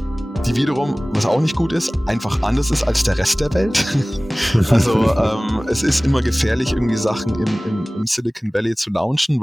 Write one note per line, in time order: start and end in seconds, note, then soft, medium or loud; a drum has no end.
0.00 0.22 D1 medium
0.00 0.28 G3 medium
0.00 0.29 C4 medium
0.00 0.35 C4 medium
0.00 0.29 D4 medium
0.00 0.29 E4 medium
0.00 6.64 G4 medium
0.00 0.30 B4 loud
0.00 0.33 B5 medium
0.00 3.47 E6 medium
0.18 closed hi-hat soft
0.35 0.49 D1 loud
0.35 3.44 G3 medium
0.35 3.44 C4 medium
0.35 3.45 E4 medium
0.35 3.45 F4 medium
0.35 3.45 A4 loud
0.35 3.48 C6 medium
0.35 kick loud
0.35 closed hi-hat medium
0.57 closed hi-hat soft
0.76 closed hi-hat medium
0.97 1.08 D1 medium
0.97 closed hi-hat medium
1.15 snare loud
1.15 closed hi-hat medium
1.54 kick medium
1.54 closed hi-hat medium
1.76 closed hi-hat medium
1.93 2.07 F1 medium
1.93 kick loud
1.93 closed hi-hat medium
2.15 closed hi-hat soft
2.33 3.20 A1 medium
2.33 kick loud
2.33 snare medium
2.33 closed hi-hat medium
2.55 closed hi-hat medium
2.73 snare loud
2.73 closed hi-hat medium
2.94 closed hi-hat soft
3.12 closed hi-hat medium
3.33 3.45 D1 medium
3.33 closed hi-hat soft
3.50 4.62 G3 medium
3.50 4.63 B3 medium
3.50 4.63 D4 medium
3.50 4.64 E4 medium
3.50 4.64 B4 medium
3.50 4.69 D5 medium
3.50 6.64 B5 medium
3.50 6.64 E6 medium
3.50 kick loud
3.50 closed hi-hat medium
3.73 closed hi-hat soft
3.91 snare medium
3.91 closed hi-hat medium
4.12 4.23 D1 medium
4.12 closed hi-hat medium
4.30 snare loud
4.30 closed hi-hat medium
4.52 closed hi-hat soft
4.68 6.59 G3 medium
4.68 6.60 C4 medium
4.68 6.66 C4 medium
4.68 6.60 D4 medium
4.68 6.61 E4 medium
4.68 6.61 B4 loud
4.68 closed hi-hat medium
4.91 closed hi-hat medium
5.09 kick loud
5.09 closed hi-hat medium
5.31 closed hi-hat soft
5.49 kick medium
5.49 closed hi-hat medium
5.70 5.85 D2 soft
5.70 closed hi-hat medium
5.88 6.56 D2 medium
5.88 snare loud
5.88 closed hi-hat medium
6.10 closed hi-hat soft
6.28 closed hi-hat medium
6.49 closed hi-hat medium
6.66 6.80 D1 loud
6.66 8.03 G3 medium
6.66 8.03 C4 medium
6.66 8.03 E4 medium
6.66 8.03 F4 medium
6.66 8.03 G4 medium
6.66 8.03 A4 loud
6.66 8.03 C6 medium
6.66 8.03 E6 medium
6.66 kick loud
6.66 closed hi-hat medium
6.89 closed hi-hat soft
7.07 closed hi-hat medium
7.28 7.39 D1 medium
7.28 closed hi-hat medium
7.47 snare loud
7.47 closed hi-hat medium
7.86 closed hi-hat medium